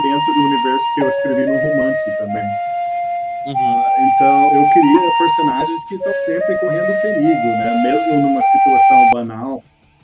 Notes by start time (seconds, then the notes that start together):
Already playing: A#5
1.01 C#5
1.47 D#5
2.27 F5
3.54 G5
4.83 A#5
6.01 C#5
6.40 D#5
7.22 F5
8.40 G5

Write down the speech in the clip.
dentro do universo que eu escrevi no romance também. Uhum. Uh, então, eu queria personagens que estão sempre correndo perigo, né? Mesmo numa situação banal,